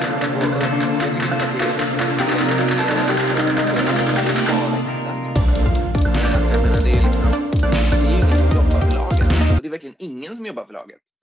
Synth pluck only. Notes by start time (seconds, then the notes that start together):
Already playing: F4 F5
0.22 D4 D5
0.42 D4 D5
0.72 D4 D5
1.01 F4 F5
1.31 F4 F5
1.60 F4 F5
2.00 F4 F5
2.20 G4 G5
2.50 A#4 A#5
2.79 A4 A5
3.09 G4 G5
3.38 D#4 D#5
3.58 D#4 D#5
3.88 F4 F5
4.17 G4 G5
4.47 A4 A5
5.36 D4 D5
5.66 F4 F5
5.95 D4 D5
6.25 D4 D5
6.54 A#3 A#4
6.74 A#3 A#4
7.04 C4 C5
7.33 D4 D5
7.63 D4 D5
7.92 D4 D5
8.31 D4 D5
8.51 D#4 D#5
8.81 G4 G5
9.11 F4 F5
9.41 D#4 D#5